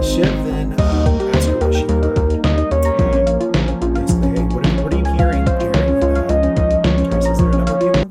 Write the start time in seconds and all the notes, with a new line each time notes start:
Already playing: G#1 G#3 C4 D#4 C5
0.24 G#1, snare
0.51 G#1
0.79 D#2 G3 A#3 D#4 D#5, kick, closed hi-hat, crash
0.92 D#4, closed hi-hat
1.06 A#4 G5, kick, closed hi-hat
1.20 G4, closed hi-hat
1.34 D#2 G3 C5, snare, closed hi-hat
1.48 D#4, closed hi-hat
1.61 D#2 G4 A#4, closed hi-hat
1.75 G5, closed hi-hat
1.89 D#2 G3 A#4, closed hi-hat
2.02 D#4, closed hi-hat
2.16 D#2, kick, closed hi-hat
2.30 closed hi-hat
2.44 D#2 G3 D#5, snare, closed hi-hat
2.58 D#4, closed hi-hat
2.71 D#2 A#3 C#5, closed hi-hat
2.85 A#5, closed hi-hat
2.99 A#1 F3 C#4, kick, closed hi-hat
3.12 C#4, closed hi-hat
3.26 F5, closed hi-hat
3.40 F4, closed hi-hat
3.54 A#1 F3, snare, closed hi-hat
3.68 C#4, closed hi-hat
3.81 A#1 F4, closed hi-hat
3.95 F5, closed hi-hat
4.09 A#1 F3, kick, closed hi-hat
4.23 C#4, closed hi-hat
4.36 A#1, closed hi-hat
4.50 closed hi-hat
4.64 A#1 F3, snare, closed hi-hat
4.78 C#4, closed hi-hat
4.92 C#2 F3 G#3, closed hi-hat
5.05 G#5, closed hi-hat
5.19 F3 F5, kick, closed hi-hat
5.33 C#4, closed hi-hat
5.47 C5 F5, kick, closed hi-hat
5.60 F4, closed hi-hat
5.74 C#2 F3 C#5, snare, closed hi-hat
5.88 C#4, closed hi-hat
6.01 C#2 F4, closed hi-hat
6.15 F5, closed hi-hat
6.29 C#2 F3 D#5, closed hi-hat
6.43 C#4, closed hi-hat
6.56 C#2, kick, closed hi-hat
6.71 closed hi-hat
6.84 C#2 F3 C#5, snare, closed hi-hat
6.98 C#4, closed hi-hat
7.12 A#1 A#3 C#4, closed hi-hat
7.25 A#5, closed hi-hat
7.39 F3 C#5, kick, closed hi-hat
7.53 C#4, closed hi-hat
7.67 F5, closed hi-hat
7.80 F4, closed hi-hat
7.94 A#1 F3, snare, closed hi-hat